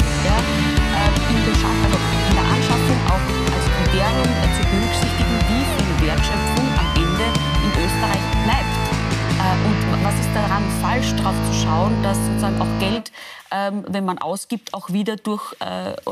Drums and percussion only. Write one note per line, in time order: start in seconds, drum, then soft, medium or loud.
0.29 kick medium
0.39 snare loud
0.39 open hi-hat medium
0.77 kick loud
0.77 open hi-hat medium
1.06 kick medium
1.16 snare loud
1.16 open hi-hat medium
1.55 kick loud
1.55 open hi-hat medium
1.83 kick medium
1.93 snare loud
1.93 open hi-hat medium
2.31 kick loud
2.31 snare medium
2.50 snare medium
2.70 snare loud
2.89 snare loud
3.08 kick loud
3.08 open hi-hat medium
3.28 open hi-hat medium
3.47 snare loud
3.47 open hi-hat medium
3.67 kick medium
3.67 open hi-hat soft
3.86 kick loud
3.86 open hi-hat medium
4.05 open hi-hat soft
4.24 snare loud
4.24 open hi-hat medium
4.44 kick medium
4.44 open hi-hat medium
4.63 kick loud
4.63 open hi-hat medium
4.82 open hi-hat medium
5.02 snare medium
5.02 open hi-hat medium
5.21 kick medium
5.21 open hi-hat medium
5.41 kick loud
5.41 open hi-hat medium
5.61 open hi-hat soft
5.79 snare loud
5.79 open hi-hat medium
5.98 kick medium
5.98 open hi-hat medium
6.18 kick loud
6.18 open hi-hat medium
6.37 open hi-hat soft
6.57 snare loud
6.57 open hi-hat medium
6.76 kick medium
6.76 open hi-hat soft
6.96 kick loud
6.96 open hi-hat medium
7.16 open hi-hat soft
7.35 snare loud
7.35 open hi-hat medium
7.55 kick medium
7.55 open hi-hat medium
7.74 kick loud
7.74 open hi-hat medium
7.94 open hi-hat medium
8.13 snare loud
8.13 open hi-hat medium
8.33 kick medium
8.33 open hi-hat medium
8.52 kick loud
8.52 open hi-hat medium
8.72 open hi-hat soft
8.92 snare medium
9.11 snare medium
9.31 snare medium
9.31 splash medium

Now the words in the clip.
Ja. ja ähm, im Beschaff also in der Anschaffung auch als Kriterium zu berücksichtigen, wie viel Wertschöpfung am Ende in Österreich bleibt. Äh, und was ist daran falsch, darauf zu schauen, dass sozusagen auch Geld, ähm, wenn man ausgibt, auch wieder durch äh,